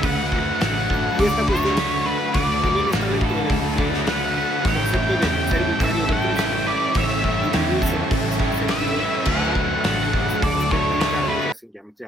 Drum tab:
CC |----------------|----------------|----------------|----------------|
HH |o---o---o---o---|o---o---o---o---|o---o---o---o---|o---o---o---o---|
SD |----o------oo---|----o------oo---|----o-------o---|----o-------o---|
BD |o-o---o-o-o-----|o-o---o-o-o-----|o-o---o-o-o-----|o-o---o-o-o-----|

CC |x---------------|
HH |----o---o---o---|
SD |----o-------o---|
BD |o-o---o-o-o-----|